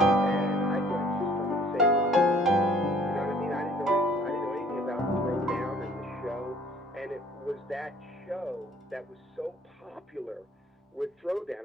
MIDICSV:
0, 0, Header, 1, 2, 480
1, 0, Start_track
1, 0, Key_signature, -3, "minor"
1, 0, Tempo, 1158301
1, 17, Time_signature, 4, 2, 24, 8
1, 498, Tempo, 1290323
1, 978, Tempo, 1401869
1, 1458, Tempo, 1608579
1, 1938, Tempo, 1534527
1, 3378, Tempo, 1492537
1, 3842, End_track
2, 0, Start_track
2, 0, Title_t, "Felt piano"
2, 0, Program_c, 0, 0
2, 0, Control_c, 0, 64, 127
2, 0, Note_on_c, 0, 43, 92
2, 1, Note_on_c, 0, 79, 125
2, 5, Note_on_c, 0, 71, 95
2, 10, Note_on_c, 0, 31, 78
2, 26, Control_c, 0, 64, 0
2, 97, Control_c, 0, 64, 127
2, 131, Note_on_c, 0, 50, 58
2, 250, Note_on_c, 0, 59, 68
2, 322, Note_off_c, 0, 50, 0
2, 370, Note_on_c, 0, 62, 72
2, 447, Note_off_c, 0, 59, 0
2, 497, Note_on_c, 0, 65, 66
2, 566, Note_off_c, 0, 62, 0
2, 609, Note_on_c, 0, 62, 64
2, 685, Note_off_c, 0, 65, 0
2, 713, Note_off_c, 0, 71, 0
2, 719, Note_on_c, 0, 77, 109
2, 725, Note_on_c, 0, 68, 87
2, 726, Note_off_c, 0, 79, 0
2, 729, Note_on_c, 0, 59, 70
2, 803, Note_off_c, 0, 62, 0
2, 842, Note_off_c, 0, 68, 0
2, 845, Note_on_c, 0, 80, 120
2, 848, Note_off_c, 0, 77, 0
2, 849, Note_on_c, 0, 72, 100
2, 855, Note_on_c, 0, 53, 70
2, 926, Note_off_c, 0, 59, 0
2, 954, Note_off_c, 0, 43, 0
2, 960, Note_off_c, 0, 31, 0
2, 965, Note_on_c, 0, 79, 110
2, 966, Note_off_c, 0, 72, 0
2, 970, Note_on_c, 0, 71, 84
2, 973, Note_off_c, 0, 80, 0
2, 976, Note_on_c, 0, 43, 75
2, 1047, Note_off_c, 0, 53, 0
2, 1093, Note_on_c, 0, 50, 66
2, 1210, Note_on_c, 0, 59, 63
2, 1282, Note_off_c, 0, 50, 0
2, 1332, Note_on_c, 0, 62, 56
2, 1406, Note_off_c, 0, 59, 0
2, 1441, Note_off_c, 0, 71, 0
2, 1448, Note_on_c, 0, 83, 100
2, 1451, Note_on_c, 0, 74, 86
2, 1452, Note_off_c, 0, 79, 0
2, 1457, Note_on_c, 0, 65, 66
2, 1527, Note_off_c, 0, 62, 0
2, 1572, Note_on_c, 0, 62, 57
2, 1646, Note_off_c, 0, 65, 0
2, 1696, Note_on_c, 0, 59, 59
2, 1772, Note_off_c, 0, 62, 0
2, 1784, Note_on_c, 0, 36, 72
2, 1806, Note_off_c, 0, 43, 0
2, 1811, Note_on_c, 0, 43, 64
2, 1821, Note_on_c, 0, 53, 44
2, 1835, Note_on_c, 0, 55, 64
2, 1862, Note_on_c, 0, 60, 53
2, 1887, Note_on_c, 0, 63, 55
2, 1891, Note_off_c, 0, 59, 0
2, 1913, Note_on_c, 0, 67, 58
2, 1923, Note_off_c, 0, 74, 0
2, 1931, Note_on_c, 0, 84, 77
2, 1934, Note_off_c, 0, 83, 0
2, 1938, Note_off_c, 0, 53, 0
2, 1947, Control_c, 0, 64, 0
2, 2028, Control_c, 0, 64, 127
2, 2847, Note_off_c, 0, 36, 0
2, 2875, Note_off_c, 0, 43, 0
2, 2900, Note_off_c, 0, 55, 0
2, 2929, Note_off_c, 0, 60, 0
2, 2955, Note_off_c, 0, 63, 0
2, 2982, Note_off_c, 0, 67, 0
2, 3001, Note_off_c, 0, 84, 0
2, 3842, End_track
0, 0, End_of_file